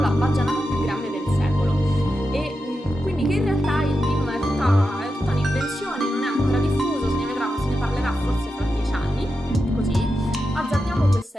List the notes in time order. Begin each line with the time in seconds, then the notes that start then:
Already playing: G1 D#3 A#3 D4 D#4 G4 C5 A#5 D6
0.48 C6
0.70 F1
1.25 G1 C6
2.05 C2
2.84 F1
3.19 D#3 A#3 D4 G5 A#5 D6
3.24 G1 F4
3.28 G4
3.64 A#5
4.03 C6
4.42 D2 D6
4.65 G2
5.21 G1
5.45 G6
5.61 F6
5.98 A#3 D4 F4 D6
6.02 G4
6.35 C4 D4
6.39 G1 F4 G5
6.44 F#4
6.51 G4
6.80 C6
7.02 F1
7.58 G1
7.97 C2
8.20 A#1
8.60 A1
8.99 G1
9.16 F1
9.51 A#3 C4
9.55 G1 F4 G5 C6, kick, closed hi-hat
9.60 A3
9.95 A#5, kick, closed hi-hat
10.34 C6, finger snap, closed hi-hat
10.73 C2 D6, kick, closed hi-hat
10.97 G2, kick
11.13 closed hi-hat